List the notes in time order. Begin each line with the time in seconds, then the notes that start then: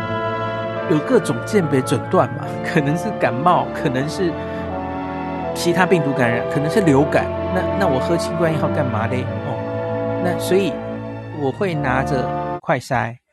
Already playing: A1 A2 F3 A3 E4 F4 A4 E5 F6
0.12 A3
0.33 D4
0.55 F4
0.76 D4 A4 D5 G6
0.99 D5
1.20 F5 F6
1.42 A5
1.60 A2 E3 C#4 E4 E6
1.83 E3
2.03 C#4 G6
2.25 D3 E4
2.31 D4
2.35 F4
2.40 D3 F3 A3 A4 D5
2.44 D2 F5
2.83 G5
3.20 D4 F4 F5 A5
3.57 G3 C4 E4
3.96 F1 F2 A3 D4 F5 A5
4.33 E5
4.54 E2 C#4
4.63 G4
4.67 F#3 E5
4.71 E1 E2 C#4 A5
5.08 B3
5.43 E3 A3 E4
5.80 B3 G4
6.19 C#4 C#5 G5
6.79 F2
6.83 D4
6.88 A4
6.92 D5
6.97 F1 F2 A3 D4 F4 A4 D5
7.33 E4
7.71 D4
8.08 F4
8.29 G2
8.33 D4
8.38 A#4
8.42 G3 E4 D5
8.46 G1 G2 D4 A#4
8.87 D4
9.09 A2
9.15 A3
9.19 A4
9.23 A2 C#4 A4 C#5 A5
9.28 A1 A2 E3 C#4
10.08 A5
10.49 G5
10.91 A5
11.32 A#5
11.56 D3
11.60 A3 A4
11.69 D5
11.73 D2 F3 D4
12.12 D4 A4 A5
12.51 D2 F4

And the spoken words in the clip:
有各种鉴别诊断嘛，可能是感冒，可能是其他病毒感染，可能是流感。那那我喝清冠一号干嘛嘞？哦，那所以我会拿着快筛，